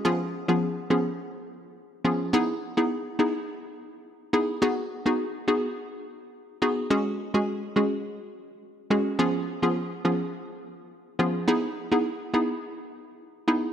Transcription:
X:1
M:4/4
L:1/16
Q:1/4=105
K:C#mix
V:1 name="Synth pluck"
[E,B,CEG] z2 [E,B,CEG] z2 [E,B,CEG] z6 z [E,B,CEG]2 | [B,D=EG] z2 [B,DEG] z2 [B,DEG] z6 z [B,DEG]2 | [B,DFG] z2 [B,DFG] z2 [B,DFG] z6 z [B,DFG]2 | [G,CFG] z2 [G,CFG] z2 [G,CFG] z6 z [G,CFG]2 |
[E,B,CEG] z2 [E,B,CEG] z2 [E,B,CEG] z6 z [E,B,CEG]2 | [B,D=EG] z2 [B,DEG] z2 [B,DEG] z6 z [B,DEG]2 |]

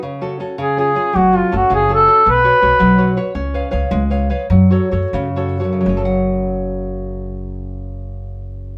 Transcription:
X:1
M:6/8
L:1/8
Q:3/8=106
K:F#m
V:1 name="Duduk"
z3 G G2 | F ^E F G A2 | B4- B z | z6 |
z6 | z6 | z6 |]
V:2 name="Nylon-string guitar"
C, [CFA] [CFA] C, [C^EG] [CEG] | F, [CFA] [CFA] C, [CFA] [CFA] | B, [FBc] [FBc] F, [FBc] [FBc] | C [Bc^e] [Bce] G, [Bce] [Bce] |
F, [FAc] [FAc] C, [FAc] [FAc] | [F,,C,F,CAf]6- | [F,,C,F,CAf]6 |]
V:3 name="Upright bass" clef=bass
z6 | F,,,2 F,,, F,,,3 | B,,,2 B,,, B,,,3 | C,,2 C,, C,,3 |
F,,2 F,, F,,3 | F,,,6- | F,,,6 |]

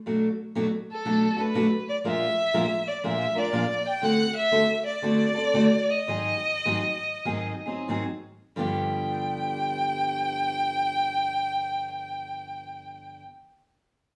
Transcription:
X:1
M:4/4
L:1/8
Q:"Swing" 1/4=109
K:Gmix
V:1 name="Violin"
z3 A2 B2 d | e3 d e d2 g | ^f e2 d4 _e- | _e6 z2 |
g8- | g8 |]
V:2 name="Steel-string acoustic guitar"
[B,,^F,A,D^F] z [B,,F,A,DF] z [B,,F,A,DF] [A,DF] [B,,F,A,DF] z | [_B,,F,_A,DF_B] z [B,,F,A,DFB] z [B,,F,A,DFB] [A,DFB] [B,,F,A,DFB] z | [D,A,C^FA] z [D,A,CFA] z [D,A,CFA] [CFA] [D,A,CFA] z | [_A,,_E,_G,C_E_A] z [A,,E,G,CEA] z [A,,E,G,CEA] [G,CEA] [A,,E,G,CEA] z |
[G,,D,F,B,DG]8- | [G,,D,F,B,DG]8 |]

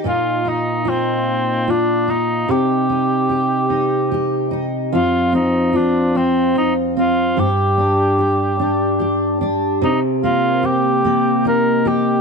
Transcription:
X:1
M:6/8
L:1/8
Q:3/8=49
K:Cm
V:1 name="Cor anglais"
F E C2 D E | G4- G z | F E D C E F | G4- G z |
E F G2 B G |]
V:2 name="Steel-string acoustic guitar"
[B,,F] E F2 F E | [C,G] E G E G E | [F,,F] C F C F C | [G,,G] D G D G D |
C, B, G B, E G |]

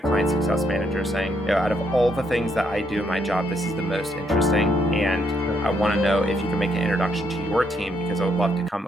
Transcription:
X:1
M:3/4
L:1/8
Q:1/4=85
K:Dm
V:1 name="Violin"
A c B2 A G | A2 A4 | A4 c B | A4 A z |]
V:2 name="Grand piano"
[D,,DFA]6- | [D,,DFA]6 | [D,,DFA]6- | [D,,DFA]6 |]
V:3 name="Cello" clef=bass
F,2 G,2 F,2 | E, D, G, F, E, D, | F, E, D,2 G,2 | F,2 E, D, F,2 |]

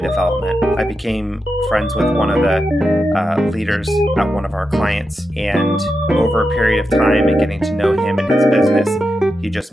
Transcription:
X:1
M:4/4
L:1/16
Q:"Swing" 1/4=175
K:Gphr
V:1 name="Tonewheel organ"
e2 c2 B2 A2 G2 z6 | =B2 c2 d2 e2 d2 B2 G2 D2 | E4 z8 A2 c2 | z16 |
d6 c2 =B6- B z | [B,CDEG]6 z8 z2 | [B,CDEG]6 z8 z2 |]
V:2 name="Hollow-body jazz guitar"
z6 [B,EG]2 z8 | z6 [F,=B,D]4 [F,B,D]2 z4 | [E,A,C]2 z4 [E,A,C]2 z8 | [G,B,E]2 z4 [G,B,E]2 z8 |
[F,=B,D]2 z4 [F,B,D]2 z8 | z8 E2 G2 B2 d2 | e2 d2 c2 =A2 B2 G2 z4 |]
V:3 name="Tonewheel organ" clef=bass
C,,4 =B,,,4 _B,,,2 B,,,2 A,,,4 | G,,,4 C,,4 D,,4 E,,4 | F,,4 A,,4 F,,4 E,,4 | C,,4 D,,4 E,,2 E,,2 (3F,,2 E,,2 C,,2 |
G,,4 E,,4 D,,4 =B,,,4 | C,,4 E,,4 F,,4 G,,4 | C,4 A,,4 G,,4 F,,4 |]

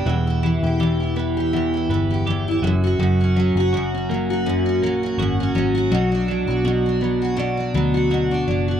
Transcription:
X:1
M:4/4
L:1/16
Q:"Swing 16ths" 1/4=82
K:Em
V:1 name="Clean electric guitar"
E,2 E2 G2 B,2 E2 B,2 G2 F,2 | F,2 ^C2 F2 ^A,2 C2 A,2 F2 C2 | F,2 D2 F2 B,2 D2 B,2 F2 D2 |]
V:2 name="Steel-string acoustic guitar"
E,, E E, G E,, E E, G E,, E E, G E,, E F,, F | F,, ^C F, F F,, C F, F F,, C F, F F,, C F, F | B,, D F, F B,, D F, F B,, D F, F B,, D F, F |]
V:3 name="Fingered electric bass" clef=bass
E,,,3 E,,,6- E,,, G,,,4 F,,,2 | F,,,3 F,,,6- F,,, ^A,,,2 ^G,,,2 G,,,2 | B,,,3 B,,,6- B,,, D,,4 F,,,2 |]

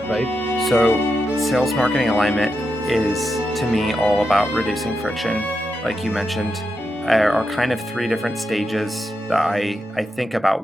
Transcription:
X:1
M:3/4
L:1/16
Q:1/4=70
K:Bdor
V:1 name="Violin"
f6 a2 b2 f2 | a6 b2 =c'2 g2 | c'3 b a2 g2 f2 g2 | g4 a6 z2 |]
V:2 name="Viola"
F6 A2 B2 F2 | A6 B2 =c2 G2 | c3 B A2 G2 F2 G2 | G4 A6 z2 |]
V:3 name="Violin"
B,4 D2 D6 | =C4 B,2 A,2 C4 | B,4 A,4 D4 | C8- C3 z |]
V:4 name="Cello" clef=bass
D,,12 | ^D,,12 | E,,4 F,,4 E,,4 | A,,8- A,,3 z |]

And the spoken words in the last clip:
right so, sales marketing alignment is to me all about reducing friction. Like you mentioned, there are kind of three different stages that I, I think about